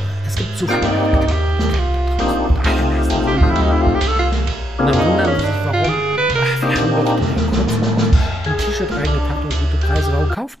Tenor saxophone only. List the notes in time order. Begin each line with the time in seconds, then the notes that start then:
0.70 F4
0.86 D#4
1.32 G4
1.79 F4
3.27 G4
3.38 F4
3.50 E4
3.62 D#4
3.73 E4
3.82 F4
3.95 G4
4.08 A4
4.19 F4
4.98 D#4
5.27 C#4
5.44 D4
5.73 F4
5.89 G#4
6.17 B4
6.35 A#4